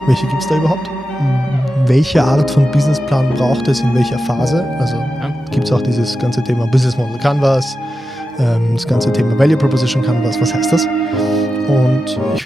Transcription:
0.00 2.11 A#1 soft
0.00 2.15 G3 medium
0.00 2.11 C#4 soft
0.00 2.11 D#4 soft
0.00 2.11 G4 soft
0.00 1.11 A#5 medium
1.09 1.63 G5 medium
1.62 2.16 C#5 medium
2.14 3.26 C2 soft
2.14 3.30 G#3 medium
2.14 3.26 C4 soft
2.14 3.26 D#4 soft
2.14 3.27 G#4 soft
2.14 3.32 D#5 medium
3.29 4.35 C#2 soft
3.29 4.40 A#3 soft
3.29 4.36 A#3 soft
3.29 4.36 F4 soft
3.29 4.36 A#4 soft
3.29 4.42 G#5 medium
4.37 5.48 D#2 soft
4.37 5.50 C#3 soft
4.37 5.48 C#4 soft
4.37 5.48 D#4 soft
4.37 5.49 A#4 soft
4.37 5.53 G5 medium
5.51 8.89 G#2 soft
5.51 6.54 C3 soft
5.51 8.90 C4 soft
5.51 8.90 D#4 soft
5.51 8.90 G#4 soft
5.51 8.33 G#5 medium
6.68 7.24 C3 soft
7.23 7.80 C#3 soft
7.78 8.38 D#3 soft
8.36 8.92 F3 soft
8.36 8.90 A#4 medium
8.93 11.10 G#2 soft
8.93 11.10 C4 soft
8.93 12.19 D#4 medium
8.93 11.10 D#4 soft
8.93 11.11 G#4 soft
8.93 10.13 C5 medium
10.11 11.18 F5 medium
11.12 12.14 G#2 soft
11.12 12.15 C4 soft
11.12 12.15 D#4 soft
11.12 12.15 G#4 soft
11.16 12.18 D#5 medium
12.16 12.38 G#2 medium
12.16 12.38 A#3 soft
12.16 12.38 D#4 soft
12.16 12.38 F4 medium
12.16 12.38 G4 soft
12.16 12.38 C#5 medium

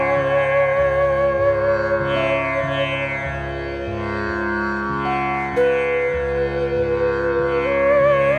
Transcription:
0.00 0.77 C#2 medium
0.00 1.37 G#2 medium
0.00 0.16 C#3 medium
0.00 3.07 C#5 medium
0.00 4.78 F#5 medium
0.16 2.00 C#3 medium
0.77 3.24 C#2 medium
1.38 3.86 G#2 medium
2.00 2.63 C#3 medium
2.16 4.76 E5 soft
2.63 4.89 C#3 medium
3.24 6.12 C#2 medium
3.87 4.28 G#2 medium
4.28 6.76 G#2 soft
4.89 5.52 C#3 medium
5.05 8.38 F#5 soft
5.52 7.39 C#3 medium
5.57 7.67 B4 medium
6.13 8.38 C#2 medium
6.76 8.38 G#2 soft
7.39 8.00 C#3 medium
7.66 8.38 C#5 medium
8.00 8.38 C#3 medium

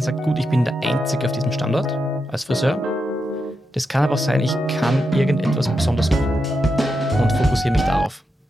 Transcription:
0.00 0.44 D#3 medium
0.00 0.45 C#4 medium
0.00 0.49 F#4 medium
0.00 0.45 A#4 medium
0.00 0.85 D#5 medium
0.19 0.37 F#5 medium
0.40 0.51 A#5 medium
0.52 0.82 A#5 medium
0.84 1.78 C#3 loud
0.84 1.78 C#4 loud
0.84 1.79 E4 loud
0.84 1.79 B4 loud
0.84 1.79 D#5 loud
1.83 2.16 C#3 medium
1.83 2.16 C#4 medium
1.83 2.16 E4 medium
1.83 2.17 B4 medium
1.83 2.17 D#5 medium
2.49 2.82 F#3 medium
2.49 2.82 C#4 medium
2.49 2.82 E4 medium
2.49 2.82 G#4 medium
2.49 2.82 A#4 medium
2.49 2.83 D#5 loud
2.82 3.45 G#3 medium
2.82 3.45 D#4 medium
2.82 3.45 F#4 medium
2.82 3.45 A4 medium
2.82 3.46 C5 loud
4.01 4.46 C#3 medium
4.01 4.46 C#4 medium
4.01 4.06 D#4 medium
4.01 4.47 B4 medium
4.01 4.48 D#5 medium
4.09 4.50 E4 medium
4.47 5.72 D#3 medium
4.47 5.73 C#4 medium
4.47 4.55 F4 medium
4.47 5.73 A#4 medium
4.47 5.73 D#5 medium
4.54 5.76 F#4 medium
4.82 snare medium
5.12 high tom medium
5.45 mid tom medium
5.65 mid tom medium
5.78 floor tom medium
5.98 floor tom medium
6.11 6.38 C#2 loud
6.11 7.05 C#3 loud
6.11 7.06 C#4 loud
6.11 6.20 D#4 medium
6.11 7.06 B4 loud
6.11 7.06 E5 loud
6.11 kick loud
6.11 closed hi-hat medium
6.19 7.09 E4 loud
6.44 closed hi-hat medium
6.48 7.15 E5 medium
6.64 kick medium
6.64 closed hi-hat soft
6.78 snare loud
6.78 closed hi-hat medium
6.99 snare soft
7.10 7.37 G#1 medium
7.10 7.43 C#3 medium
7.10 7.43 C#4 medium
7.10 7.44 E4 medium
7.10 7.44 B4 medium
7.10 7.44 D#5 medium
7.10 7.78 F#5 loud
7.10 closed hi-hat medium
7.33 snare soft
7.44 7.60 F#1 loud
7.44 kick medium
7.44 closed hi-hat medium
7.65 7.69 F#1 soft
7.75 8.02 F#1 medium
7.75 8.06 F#3 medium
7.75 8.06 C#4 medium
7.75 8.06 E4 medium
7.75 8.06 G#4 medium
7.75 8.06 A#4 medium
7.75 8.06 D#5 medium
7.75 kick medium
7.75 snare soft
7.75 closed hi-hat medium
7.79 8.06 G#5 loud

